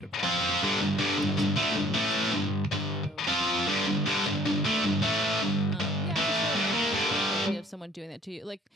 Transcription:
0.23 0.60 F3 loud
0.23 0.60 C4 loud
0.23 0.61 F4 loud
0.63 0.80 G2 loud
0.63 0.80 D3 loud
0.81 0.97 G2 medium
0.81 0.99 D3 medium
0.98 1.17 G2 loud
0.98 1.17 D3 loud
1.18 1.36 G2 medium
1.18 1.36 D3 medium
1.37 1.57 G2 medium
1.37 1.55 D3 medium
1.56 1.74 D3 loud
1.56 1.75 A3 loud
1.74 1.94 G2 medium
1.74 1.94 D3 medium
1.94 2.32 A2 loud
1.94 2.32 E3 loud
1.94 2.32 A3 loud
2.32 2.63 G2 medium
2.32 2.64 D3 medium
2.72 3.02 G2 medium
2.72 3.02 D3 medium
3.28 3.66 F3 loud
3.28 3.66 C4 loud
3.28 3.66 F4 loud
3.67 3.85 G2 medium
3.67 3.85 D3 loud
3.87 4.05 G2 medium
3.87 4.05 D3 medium
4.06 4.24 G2 medium
4.06 4.24 D3 loud
4.26 4.44 G2 medium
4.26 4.45 D3 medium
4.46 4.64 G2 medium
4.46 4.63 D3 medium
4.64 4.82 D3 loud
4.64 4.82 A3 loud
4.84 5.02 G2 medium
4.84 5.02 D3 medium
5.02 5.39 A2 loud
5.02 5.39 E3 loud
5.02 5.39 A3 loud
5.42 5.71 G2 medium
5.42 5.71 D3 medium
5.80 6.09 G2 medium
5.80 6.10 D3 medium
6.16 6.53 A2 loud
6.16 6.53 E3 loud
6.16 6.54 A3 loud
6.55 6.73 G2 loud
6.55 6.72 D3 loud
6.73 6.91 D#3 medium
6.73 6.91 A#3 loud
6.93 7.10 G2 medium
6.93 7.11 D3 loud
7.11 7.42 G2 loud
7.11 7.42 D3 loud
7.11 7.42 G3 loud

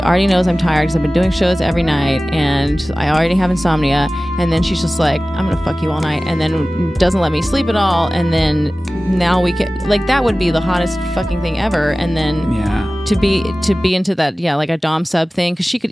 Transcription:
0.00 1.26 B1 medium
0.00 0.11 G3 medium
0.00 0.12 B3 medium
0.00 0.12 D4 medium
0.00 0.33 D4 medium
0.00 0.13 E4 medium
0.27 1.53 G3 medium
0.27 1.54 B3 soft
0.27 0.35 C4 soft
0.27 1.55 E4 medium
0.27 closed hi-hat medium
0.31 1.76 E4 medium
0.31 finger snap medium
0.36 1.58 D4 medium
0.76 closed hi-hat soft
1.23 1.68 C#2 medium
1.23 kick medium
1.23 closed hi-hat medium
1.70 3.11 D2 medium
1.70 2.96 F3 medium
1.70 2.97 A3 medium
1.70 2.97 C4 medium
1.70 2.98 E4 medium
1.70 2.89 G4 loud
1.70 kick loud
1.70 closed hi-hat medium
2.19 closed hi-hat soft
2.66 kick medium
2.66 closed hi-hat soft
3.12 4.12 A1 medium
3.12 4.39 F3 medium
3.12 4.39 A3 soft
3.12 4.40 C4 medium
3.12 4.40 D4 medium
3.12 closed hi-hat medium
3.17 4.53 F4 medium
3.17 finger snap loud
3.62 closed hi-hat soft
4.09 4.54 C#2 medium
4.09 closed hi-hat medium
4.51 4.62 D#4 medium
4.56 5.49 D2 loud
4.56 5.82 E3 medium
4.56 5.83 A3 medium
4.56 5.83 C4 medium
4.56 5.84 E4 medium
4.56 kick loud
4.56 closed hi-hat medium
4.61 6.05 E4 medium
5.05 closed hi-hat soft
5.52 6.91 E2 medium
5.52 kick medium
5.52 closed hi-hat soft
5.99 6.06 E3 soft
5.99 7.26 A3 soft
5.99 7.26 C4 medium
5.99 7.26 G4 medium
5.99 finger snap medium
5.99 closed hi-hat medium
6.04 7.28 F4 medium
6.04 6.50 C5 medium
6.48 7.01 B4 medium
6.48 closed hi-hat soft
6.95 7.39 D#2 medium
6.95 7.48 C5 medium
6.95 kick medium
6.95 closed hi-hat medium
7.42 8.88 E2 loud
7.42 8.68 G3 medium
7.42 8.68 B3 medium
7.42 8.69 D4 medium
7.42 8.69 E4 medium
7.42 kick loud
7.42 closed hi-hat medium
7.47 7.92 D5 loud
7.90 8.56 B4 medium
7.90 closed hi-hat soft
8.37 kick medium
8.37 closed hi-hat soft
8.85 9.84 B1 medium
8.85 10.11 G3 medium
8.85 10.11 B3 soft
8.85 10.12 D4 soft
8.85 8.93 F#4 medium
8.85 finger snap medium
8.85 closed hi-hat medium
8.89 9.86 A4 loud
8.94 10.15 G4 medium
9.34 closed hi-hat soft
9.80 10.25 G#1 medium
9.80 closed hi-hat medium
9.85 10.34 G4 medium
10.27 11.20 A1 loud
10.27 11.53 G3 medium
10.27 11.54 B3 medium
10.27 11.54 D4 medium
10.27 11.55 E4 medium
10.27 kick medium
10.27 closed hi-hat medium
10.33 11.30 E4 medium
10.76 closed hi-hat medium
11.23 12.69 B1 medium
11.23 kick medium
11.23 closed hi-hat soft
11.28 12.24 D4 medium
11.71 12.97 G3 medium
11.71 12.97 B3 medium
11.71 12.98 D4 medium
11.71 12.98 E4 medium
11.71 finger snap medium
11.71 closed hi-hat medium
12.19 12.72 E4 medium
12.19 closed hi-hat soft
12.66 13.11 C#2 medium
12.66 kick medium
12.66 closed hi-hat medium
12.70 13.16 G4 medium
13.14 13.91 D2 loud
13.14 13.91 F3 medium
13.14 13.91 A3 medium
13.14 13.91 C4 medium
13.14 13.91 E5 medium
13.14 kick loud
13.14 closed hi-hat medium
13.19 13.91 F4 medium
13.62 closed hi-hat soft

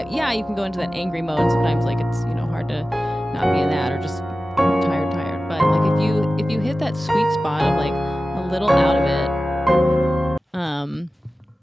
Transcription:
0.00 1.35 C#2 soft
0.00 0.78 F3 soft
0.00 0.14 F4 soft
0.00 0.78 C#5 medium
0.13 0.75 C#4 soft
0.13 0.75 F4 soft
0.78 1.35 F3 soft
0.78 1.35 F4 soft
1.37 3.40 A#1 medium
1.37 3.40 F3 soft
1.37 3.40 C#4 soft
1.37 3.40 F4 soft
1.37 2.90 A#4 medium
1.37 2.93 A#5 medium
2.92 3.41 G#4 medium
2.92 3.44 G#5 medium
3.42 4.55 F#2 medium
3.42 4.55 F3 soft
3.42 4.55 C#4 soft
3.42 4.54 F#4 medium
3.42 4.55 A#4 soft
3.42 4.58 F#5 medium
4.57 5.58 F#2 medium
4.57 5.58 F3 soft
4.57 5.58 C#4 soft
4.57 5.58 A#4 medium
4.57 5.57 C#5 medium
4.57 5.60 C#6 medium
5.60 7.58 G#2 medium
5.60 7.57 D#3 soft
5.60 7.58 C4 soft
5.60 7.58 G#4 soft
5.60 7.06 C5 medium
5.60 7.10 C6 medium
7.09 7.58 A#4 medium
7.09 7.61 A#5 medium
7.60 8.66 C#2 medium
7.60 8.66 F3 medium
7.60 8.66 C#4 soft
7.60 8.66 G#4 medium
7.60 8.69 G#5 medium
8.68 9.66 C#2 medium
8.68 9.66 F3 medium
8.68 9.65 C#4 medium
8.68 9.66 G#4 medium
8.68 9.64 C#5 medium
8.68 9.68 C#6 loud
9.67 10.38 D#2 medium
9.67 10.38 F#3 medium
9.67 10.38 C4 medium
9.67 10.38 F#4 soft
9.67 10.38 C5 medium
9.67 10.38 C6 loud

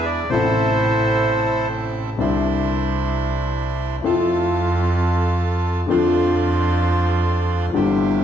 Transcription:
0.00 0.21 E2 medium
0.00 0.22 E2 medium
0.00 0.21 D3 soft
0.00 0.22 E3 medium
0.00 0.21 G#3 soft
0.00 0.22 B3 soft
0.00 0.22 D4 medium
0.00 0.22 E4 medium
0.00 0.23 E4 medium
0.00 0.22 G#4 medium
0.00 0.10 E5 medium
0.05 0.30 D5 medium
0.30 2.09 A1 medium
0.30 2.10 A2 medium
0.30 2.08 C3 soft
0.30 2.09 E3 soft
0.30 2.10 A3 soft
0.30 2.10 C4 medium
0.30 1.68 E4 medium
0.30 2.10 E4 medium
0.30 1.68 A4 medium
0.30 2.10 A4 medium
0.30 1.67 C5 medium
0.34 2.11 E4 medium
2.17 3.95 C2 medium
2.17 3.96 C2 medium
2.17 3.96 C3 medium
2.17 3.95 D3 soft
2.17 3.95 G3 soft
2.17 3.96 C4 soft
2.17 3.96 D4 medium
2.17 3.96 E4 medium
2.17 3.96 C5 medium
2.21 3.97 E4 medium
4.02 5.80 F2 medium
4.02 5.80 F3 medium
4.02 5.80 A3 medium
4.02 5.81 C4 medium
4.02 5.79 E4 medium
4.02 5.81 F4 medium
4.02 5.81 A4 medium
5.86 7.66 F2 medium
5.86 7.64 D3 medium
5.86 7.65 F3 medium
5.86 7.65 A3 medium
5.86 7.66 C4 medium
5.86 7.66 D4 medium
5.86 7.66 F4 medium
5.86 7.66 C5 medium
7.73 8.24 G1 medium
7.73 8.24 G2 medium
7.73 8.24 E3 medium
7.73 8.24 G3 soft
7.73 8.24 C4 soft
7.73 8.24 E4 medium
7.73 8.24 G4 medium
7.73 8.24 C5 medium

